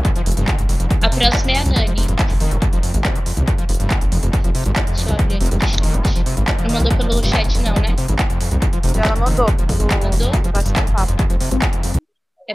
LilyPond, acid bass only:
\new Staff \with { instrumentName = "Acid bass" } { \clef bass \time 4/4 \key f \minor \tempo 4 = 140 f,16 f16 f,16 g,16 ees16 f,,16 f,16 f,16 ees,16 f16 c16 g,16 ees,16 f,16 f,16 f,16 | ees,16 f16 c16 g,16 ees,16 f,16 ees16 f,16 aes,16 f16 f,16 ees,16 c16 f16 f,16 ees,16 | f,16 f16 f,16 g,16 ees16 f,,16 f,16 f,16 ees,16 f16 c16 g,16 r16 f,16 f,16 f,16 | ees,16 f16 c16 g,16 ees,16 f,16 ees16 f,16 aes,16 f16 c16 g,16 f,16 f16 ees16 f16 |
f,16 f16 f,16 g,16 ees16 f,,16 f,16 f,16 ees,16 f16 c16 g,16 r16 f,16 f,16 f,16 | ees,16 f16 c16 g,16 ees,16 f,16 ees16 f,16 aes,16 f16 f,16 f,16 ees16 f,16 f,16 f,16 | f,16 f16 g,16 g,16 ees16 f,,16 f,16 f,16 ees,16 f16 c16 g,16 ees,16 f,16 f,16 f,16 | }